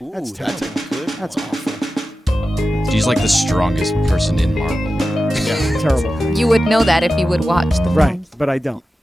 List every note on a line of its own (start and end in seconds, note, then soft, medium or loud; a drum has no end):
0.47 snare medium
0.61 snare medium
0.76 snare medium
0.91 snare medium
1.07 snare medium
1.37 snare medium
1.52 snare medium
1.67 snare medium
1.82 snare medium
1.97 snare medium
2.27 2.70 G#1 medium
2.27 4.08 G#2 medium
2.27 2.43 C5 medium
2.27 kick loud
2.27 closed hi-hat medium
2.43 2.58 D#5 medium
2.57 3.17 D#3 medium
2.57 2.88 G#4 medium
2.57 closed hi-hat medium
2.74 3.01 G#1 medium
2.87 4.05 C4 medium
2.87 3.03 C5 medium
2.87 closed hi-hat medium
3.04 3.18 D#5 medium
3.16 3.33 G1 medium
3.16 3.77 D#3 medium
3.16 3.34 F5 medium
3.16 snare loud
3.16 closed hi-hat medium
3.35 3.49 G5 medium
3.48 3.77 G#1 medium
3.48 5.28 D#4 medium
3.48 3.66 D#5 medium
3.48 closed hi-hat medium
3.66 3.80 C5 medium
3.78 4.38 D#3 soft
3.78 4.10 G#4 medium
3.78 closed hi-hat medium
3.95 4.08 G#1 medium
4.08 4.51 G#1 medium
4.08 5.90 G#2 medium
4.08 4.26 D#5 medium
4.08 kick loud
4.08 closed hi-hat medium
4.26 4.55 C5 medium
4.38 4.97 D#3 medium
4.38 kick medium
4.38 closed hi-hat medium
4.56 4.97 G#1 medium
4.56 4.71 G#4 medium
4.69 5.87 C4 medium
4.69 4.86 C5 medium
4.69 closed hi-hat medium
4.86 5.00 G#4 medium
4.98 5.56 G#2 medium
4.98 5.57 D#3 medium
4.98 5.16 C5 medium
4.98 snare loud
4.98 closed hi-hat medium
5.17 5.31 D#5 medium
5.28 7.76 D#4 medium
5.28 5.45 C5 medium
5.28 closed hi-hat medium
5.47 5.62 A#4 medium
5.59 5.74 C#2 medium
5.59 6.20 D#3 medium
5.59 5.76 G#4 medium
5.59 closed hi-hat medium
5.75 5.90 C5 medium
5.89 7.41 D#2 medium
5.89 6.33 D#2 medium
5.89 6.05 A#4 medium
5.89 kick loud
5.89 closed hi-hat medium
6.05 6.20 C#5 medium
6.20 8.02 D#3 medium
6.20 6.51 G4 medium
6.20 closed hi-hat medium
6.35 6.64 D#2 medium
6.50 7.69 A#3 medium
6.50 6.66 A#4 medium
6.50 closed hi-hat medium
6.66 6.80 D#5 medium
6.80 6.95 C#2 medium
6.80 6.95 F5 medium
6.80 snare loud
6.80 closed hi-hat medium
6.96 7.09 G5 medium
7.10 7.39 D#2 medium
7.10 7.25 D#5 medium
7.10 closed hi-hat medium
7.25 7.42 C5 medium
7.42 7.72 D#2 medium
7.42 7.71 A#4 medium
7.42 closed hi-hat medium
7.56 7.70 D#2 medium
7.71 8.08 F2 medium
7.71 7.86 D#5 medium
7.71 kick loud
7.71 closed hi-hat medium
7.87 8.08 C5 medium
8.01 8.08 F3 medium
8.01 kick medium
8.01 closed hi-hat medium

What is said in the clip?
Ooh, that's that's terrible. a good That's one. awful. That's a She's good like the one. strongest person in Marvel. Yeah, Terrible pick. You would know that if you would watch the right, but I don't.